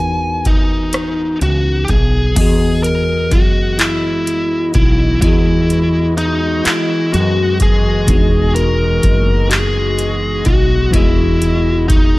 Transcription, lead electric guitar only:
Already playing: G#5
0.47 D#4
1.43 F#4
1.85 G4
1.90 G#4
2.37 G#4
2.83 A#4
3.33 F#4
3.79 E4
4.75 E4
5.21 E4
6.18 D#4
6.66 E4
7.13 F#4
7.62 G#4
8.55 A#4
9.51 G#4
10.46 F#4
10.93 E4
11.88 D#4

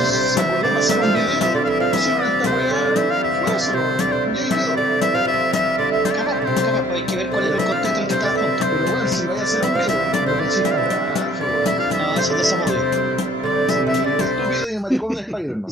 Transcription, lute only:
0.00 C3
0.12 C3
0.39 E3
0.65 D3
0.90 E3
1.03 F3
1.16 E3
1.41 E3
1.54 D3
1.67 E3
1.80 F3
1.93 E3
2.45 C3
2.70 D3
2.96 E3
3.48 E3
3.73 C3
4.00 D3
4.13 C3
4.51 E3
4.77 D3
5.02 E3
5.15 F3
5.25 F3
5.34 F3
5.53 E3
5.79 D3
6.42 D3
6.47 C3
7.32 D3
7.57 E3
7.72 F3
7.84 E3
8.10 C3
8.23 D3
8.35 E3
8.60 C3
9.37 D3
9.63 E3
9.75 F3
9.88 E3
10.13 D3
10.26 C3
10.38 D3
10.64 E3
10.78 E3
11.41 D3
11.63 E3 F3
11.78 F3
11.90 E3
12.16 C3
12.30 D3
12.42 E3
12.67 C3
13.43 D3
13.69 E3
13.87 E3
14.04 D3
14.20 C3

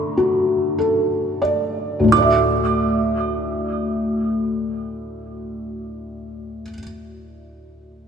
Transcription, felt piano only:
Already playing: D3 A3 A4
0.17 F#4
0.78 A4
1.42 D5
2.00 D2
2.04 A2
2.08 A3
2.13 F#4
2.18 D5
2.22 E5

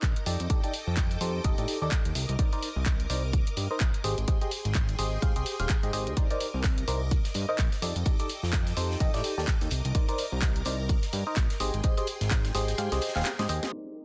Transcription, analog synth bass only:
0.03 A#1
0.26 F2
0.40 F2
0.87 F2
1.21 F2
1.44 F1
1.58 A2
1.82 D#2
2.05 D#2
2.15 C2
2.29 C2
2.76 C2
3.10 C2
3.57 G2
3.81 A#1
4.04 G#1
4.18 G#1
4.65 G#1
4.99 G#1
5.22 G#2
5.36 C2
5.60 D#1
5.83 G#2
5.93 G#1
6.07 D#2
6.54 C2
6.88 C2
7.35 G2
7.59 A#1
7.82 F2
7.96 F2
8.43 F2
8.77 F2
9.00 F1
9.14 A2
9.38 D#2
9.61 D#2
9.71 C2
9.85 C2
10.32 C2
10.66 C2
11.13 G2
11.37 A#1
11.60 G#1
11.74 G#1
12.21 G#1
12.55 G#1
12.78 G#2
12.92 C2
13.15 D#1
13.39 G#2
13.49 D#2

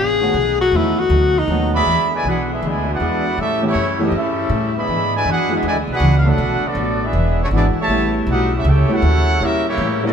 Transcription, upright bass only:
Already playing: A1
0.34 B1
0.72 E2
1.10 D2
1.48 D#2
1.86 E2
2.24 B1
2.62 D2
3.00 E2
3.38 A2
3.75 F#2
4.12 G2
4.49 A2
4.88 G#2
5.25 F#2
5.63 E2
5.74 D2
5.87 B1
6.00 C#2
6.38 B1
6.62 muted upright bass stroke
6.75 A1
7.13 E1
7.51 G#1
7.76 muted upright bass stroke
7.87 A1
8.27 B1
8.64 C#2
8.89 muted upright bass stroke
9.02 D#2
9.40 A#2
9.78 A2

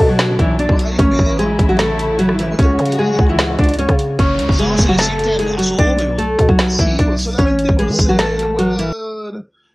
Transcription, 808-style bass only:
0.00 B2
0.39 B1
0.69 B1
0.99 A1
1.19 A1
1.59 A1
2.59 C#2
2.79 C#3
3.19 C#2
3.59 C#2
3.89 C#3
4.19 F#1
4.39 C#2
4.49 F#1
4.79 F#1
5.79 B1
6.39 B2
6.49 B1
6.79 B1
6.99 B1
7.39 A1
7.69 A1
7.89 E3
7.99 A1

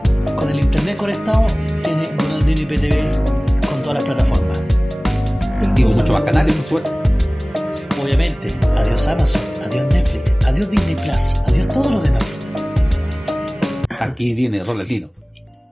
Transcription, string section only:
0.05 C#3 F#3 G#3
2.92 A#3
5.41 F3 G3
11.47 C#3 F#3 G#3

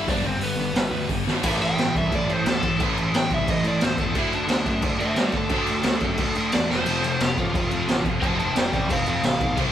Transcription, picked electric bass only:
0.08 G1
0.24 G1
0.39 G1
0.57 G1
0.73 G1
0.90 D2
1.10 G1
1.25 G#1
1.44 A1
1.78 A1
1.96 C2
2.12 A1
2.29 A2
2.46 D2
2.62 A2
2.80 A1
3.13 A1
3.31 C2
3.48 A1
3.64 A2
3.82 D2
3.97 E2
4.15 D2
4.48 D2
4.65 F#2
4.83 D2
4.99 D3
5.16 G2
5.33 D3
5.50 D2
5.85 D2
6.01 F#2
6.18 D2
6.37 D3
6.55 E2
6.71 F1
6.86 F1
7.21 F1
7.38 A1
7.54 F1
7.71 F2
7.88 A1
8.04 F2
8.21 F1
8.57 F1
8.72 A1
8.89 F1
9.07 F2
9.23 A1
9.40 B1
9.57 C2

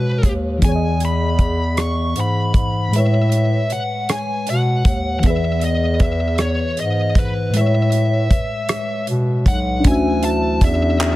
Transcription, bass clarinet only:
Already playing: B2
0.24 D#2
0.62 E2
2.16 G#2
2.54 G#2
2.94 A2
3.72 B2
4.49 B2
4.86 D#2
5.24 E2
6.79 G#2
7.16 G#2
7.55 A2
8.31 B2
9.09 B2
9.46 B1
9.85 D2
10.62 E2

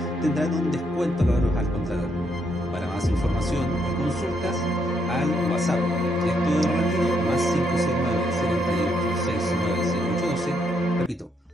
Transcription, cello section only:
Already playing: F3 C4 F4 G#4
1.20 F3
2.14 A#3
2.57 F4
3.18 C5 C#5

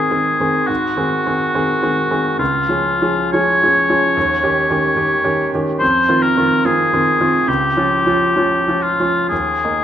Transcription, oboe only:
Already playing: G#4
0.67 F#4
2.39 F4
3.33 C#5
5.79 C5
6.22 A#4
6.65 G#4
7.48 G4
8.83 F4
9.29 G#4

